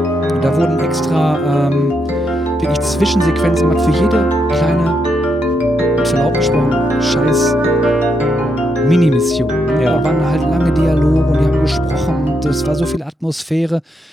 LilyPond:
<<
  \new Staff \with { instrumentName = "Marimba" } { \time 5/4 \key bes \mixolydian \tempo 4 = 162 ees''8 aes'8 ees''8 f''8 aes'8 aes''8 f''8 aes'8 d''8 aes'8 | f''8 a'8 f''8 a''8 a'8 c'''8 a''8 a'8 d''8 a'8 | f''8 a'8 f''8 a''8 a'8 c'''8 a''8 a'8 d''8 a'8 | d''8 aes'8 d''8 f''8 aes'8 aes''8 f''8 aes'8 c''8 aes'8 |
d''8 aes'8 d''8 f''8 aes'8 aes''8 f''8 aes'8 c''8 aes'8 | ees''8 g'8 ees''8 f''8 g'8 g''8 f''8 g'8 d''8 g'8 | ees''8 g'8 ees''8 f''8 g'8 g''8 f''8 g'8 d''8 g'8 | }
  \new Staff \with { instrumentName = "Marimba" } { \time 5/4 \key bes \mixolydian r8 aes'8 ees'8 f'8 c''8 c'8 ees'8 f'8 ees'8 c'8 | r8 c''8 f'8 a'8 d''8 c'8 f'8 a'8 f'8 c'8 | r8 c''8 f'8 a'8 d''8 c'8 f'8 a'8 f'8 c'8 | r8 bes'8 f'8 aes'8 c''8 c'8 f'8 aes'8 f'8 c'8 |
r8 bes'8 f'8 aes'8 c''8 c'8 f'8 aes'8 f'8 c'8 | r8 g'8 ees'8 f'8 c''8 c'8 ees'8 f'8 ees'8 c'8 | r8 g'8 ees'8 f'8 c''8 c'8 ees'8 f'8 ees'8 c'8 | }
  \new Staff \with { instrumentName = "Alto flute" } { \time 5/4 \key bes \mixolydian aes'1~ aes'8 r8 | f'1~ f'4~ | f'1~ f'8 r8 | d'1~ d'4~ |
d'1~ d'8 r8 | ees'1~ ees'4~ | ees'1~ ees'8 r8 | }
  \new Staff \with { instrumentName = "Grand piano" } { \clef bass \time 5/4 \key bes \mixolydian r8 ees8 aes8 r8 d8 c8 r8 c'8 r4 | r8 f8 c'8 r8 d8 c8 r8 d'8 r4 | r8 f8 c'8 r8 d8 c8 r8 d'8 r4 | r8 f8 bes8 r8 d8 c8 r8 c'8 r4 |
r8 f8 bes8 r8 d8 c8 r8 c'8 r4 | r8 ees8 g8 r8 d8 c8 r8 c'8 r4 | r8 ees8 g8 r8 d8 c8 r8 c'8 r4 | }
  \new Staff \with { instrumentName = "Double bass section" } { \clef bass \time 5/4 \key bes \mixolydian f,1~ f,4 | d,1~ d,4~ | d,1~ d,4 | bes,,1~ bes,,4~ |
bes,,1~ bes,,4 | c,1~ c,4~ | c,1~ c,4 | }
>>